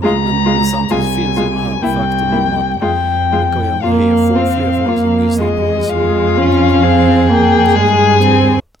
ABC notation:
X:1
M:3/4
L:1/8
Q:1/4=64
K:Fm
V:1 name="Violin"
b2 a2 g2 | g2 f3 e | f3 g a2 |]
V:2 name="Violin"
F F F F =E E | F F F F F F | F2 A4 |]
V:3 name="Viola"
A, A, A, A, B, B, | A, A, B, C B, A, | A, D C B, A, C |]
V:4 name="Cello" clef=bass
D,,2 C,,2 C,,2 | F,,2 F,,2 F,,2 | F,,4 G,,2 |]